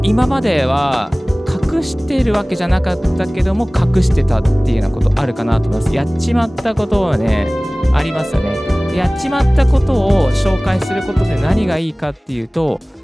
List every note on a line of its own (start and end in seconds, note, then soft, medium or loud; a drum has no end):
0.00 0.14 A1 medium
0.00 0.18 G3 medium
0.00 0.18 A3 medium
0.00 0.19 B3 medium
0.00 0.24 D4 medium
0.00 0.24 E4 medium
0.00 0.08 F#4 medium
0.00 0.24 G4 medium
0.07 0.24 F#4 medium
0.07 0.40 A4 medium
0.07 shaker soft
0.21 0.76 E2 loud
0.21 1.59 E3 medium
0.21 1.60 G3 medium
0.21 1.61 B3 medium
0.21 1.62 D4 medium
0.21 cajon bass loud
0.21 cajon slap medium
0.21 shaker medium
0.26 0.58 F#4 medium
0.42 shaker medium
0.56 cajon slap soft
0.56 shaker medium
0.77 shaker soft
0.92 cajon slap loud
0.92 cajon slap medium
0.92 shaker medium
1.12 1.28 F#4 medium
1.12 1.28 A4 medium
1.12 cajon bass loud
1.12 shaker medium
1.28 1.43 E2 loud
1.28 1.46 G4 medium
1.28 1.47 B4 medium
1.28 cajon slap soft
1.28 shaker medium
1.47 1.81 E4 medium
1.47 1.81 G4 medium
1.47 cajon bass loud
1.47 shaker soft
1.60 2.05 D2 loud
1.60 3.00 E3 medium
1.60 3.00 A3 medium
1.60 3.01 C4 medium
1.60 3.02 D4 medium
1.60 cajon bass loud
1.60 shaker medium
1.65 2.33 F#4 medium
1.83 shaker medium
1.98 cajon slap soft
1.98 shaker medium
2.18 2.30 C2 medium
2.18 shaker medium
2.32 2.52 B4 medium
2.32 2.52 D5 medium
2.32 cajon slap loud
2.32 cajon slap medium
2.32 shaker medium
2.51 2.67 A4 medium
2.51 2.67 C5 medium
2.51 shaker medium
2.69 2.96 D2 medium
2.69 2.88 B4 medium
2.69 cajon bass medium
2.88 3.04 F#4 medium
2.88 3.22 A4 medium
2.88 shaker soft
3.01 3.31 E2 loud
3.01 4.41 E3 medium
3.01 4.41 G3 medium
3.01 4.42 B3 medium
3.01 4.43 D4 medium
3.01 cajon slap medium
3.01 shaker medium
3.06 3.74 F#4 medium
3.24 shaker medium
3.39 3.66 D2 medium
3.39 cajon bass medium
3.39 shaker medium
3.59 shaker medium
3.74 4.12 B1 loud
3.74 3.94 G4 medium
3.74 3.94 B4 medium
3.74 cajon slap loud
3.74 cajon slap medium
3.74 shaker medium
3.95 4.10 F#4 medium
3.95 4.10 A4 medium
3.95 shaker medium
4.10 4.37 F#1 loud
4.10 4.28 E4 medium
4.10 4.29 G4 medium
4.10 cajon slap soft
4.10 shaker soft
4.29 4.63 E4 medium
4.29 shaker medium
4.43 4.88 G1 loud
4.43 5.82 G3 medium
4.43 5.83 A3 medium
4.43 5.83 B3 medium
4.43 5.15 D4 medium
4.43 cajon bass loud
4.43 shaker medium
4.47 5.16 F#4 medium
4.66 shaker medium
4.80 cajon slap soft
4.80 shaker medium
5.01 5.12 G1 medium
5.01 shaker soft
5.17 5.36 E4 medium
5.17 cajon slap loud
5.17 cajon slap medium
5.17 shaker medium
5.36 5.51 D4 medium
5.36 5.51 F#4 medium
5.36 shaker medium
5.51 5.79 A1 loud
5.51 5.71 E4 medium
5.51 5.70 G4 medium
5.51 cajon bass medium
5.72 5.89 F#4 medium
5.72 6.05 A4 medium
5.72 shaker soft
5.86 6.40 E2 loud
5.86 7.24 E3 medium
5.86 7.25 G3 medium
5.86 7.26 B3 medium
5.86 7.26 D4 medium
5.86 cajon bass loud
5.86 cajon slap medium
5.86 shaker medium
5.90 6.23 F#4 medium
6.06 shaker medium
6.21 cajon slap soft
6.21 shaker medium
6.42 shaker soft
6.57 cajon slap loud
6.57 cajon slap medium
6.57 shaker medium
6.77 6.92 F#4 medium
6.77 6.92 A4 medium
6.77 cajon bass loud
6.77 shaker medium
6.92 7.08 E2 loud
6.92 7.11 G4 medium
6.92 7.11 B4 medium
6.92 shaker medium
7.12 7.46 E4 medium
7.12 7.46 G4 medium
7.12 cajon bass loud
7.12 shaker soft
7.25 7.70 D2 loud
7.25 8.64 E3 medium
7.25 8.65 A3 medium
7.25 8.66 C4 medium
7.25 8.67 D4 medium
7.25 7.94 C5 loud
7.25 7.95 C6 medium
7.25 cajon bass loud
7.25 shaker medium
7.30 7.98 F#4 medium
7.48 shaker medium
7.63 cajon slap soft
7.63 shaker medium
7.83 7.95 C2 medium
7.83 shaker soft
7.97 8.17 B4 medium
7.97 8.17 D5 medium
7.97 8.30 E5 medium
7.97 8.31 E6 medium
7.97 cajon slap loud
7.97 cajon slap medium
7.97 shaker medium
8.16 8.32 A4 medium
8.16 8.31 C5 medium
8.16 shaker medium
8.33 8.61 D2 medium
8.33 8.53 B4 medium
8.33 9.00 D5 medium
8.33 9.01 D6 medium
8.33 cajon bass medium
8.53 8.87 F#4 medium
8.53 8.87 A4 medium
8.53 shaker soft
8.66 8.96 E2 loud
8.66 10.06 E3 medium
8.66 10.06 G3 medium
8.66 10.07 B3 medium
8.66 10.07 D4 medium
8.66 shaker medium
8.70 9.38 G4 medium
8.89 shaker medium
9.04 9.31 D2 medium
9.04 9.56 G4 medium
9.04 9.56 G5 medium
9.04 cajon bass medium
9.04 shaker medium
9.24 shaker medium
9.39 9.76 B1 loud
9.39 9.58 G4 medium
9.39 9.58 B4 medium
9.39 cajon slap loud
9.39 cajon slap medium
9.39 shaker medium
9.60 9.75 F#4 medium
9.60 9.74 A4 medium
9.60 shaker medium
9.75 10.02 F#1 loud
9.75 9.92 E4 medium
9.75 9.94 G4 medium
9.75 cajon slap soft
9.75 shaker medium
9.94 10.28 E4 medium
9.94 shaker medium
10.07 10.52 G1 loud
10.07 11.47 G3 medium
10.07 11.48 A3 medium
10.07 11.48 B3 medium
10.07 10.80 D4 medium
10.07 10.76 D5 loud
10.07 10.77 D6 medium
10.07 cajon bass loud
10.07 shaker medium
10.12 10.80 F#4 medium
10.30 shaker medium
10.46 shaker medium
10.66 10.77 G1 loud
10.66 shaker soft
10.80 11.00 E4 medium
10.80 11.12 F#5 medium
10.80 11.13 F#6 medium
10.80 cajon slap loud
10.80 cajon slap medium
10.80 shaker medium
11.01 11.16 D4 medium
11.01 11.16 F#4 medium
11.01 shaker medium
11.15 11.43 A1 loud
11.15 11.35 E4 medium
11.15 11.35 G4 medium
11.15 11.47 E5 medium
11.15 11.48 E6 medium
11.15 cajon bass medium
11.36 11.53 F#4 medium
11.36 11.70 A4 medium
11.36 shaker medium
11.50 11.76 E2 loud
11.50 11.76 E3 medium
11.50 11.76 G3 medium
11.50 11.76 B3 medium
11.50 11.76 D4 medium
11.50 cajon bass loud
11.50 cajon slap medium
11.50 shaker medium
11.55 11.76 F#4 medium
11.71 shaker medium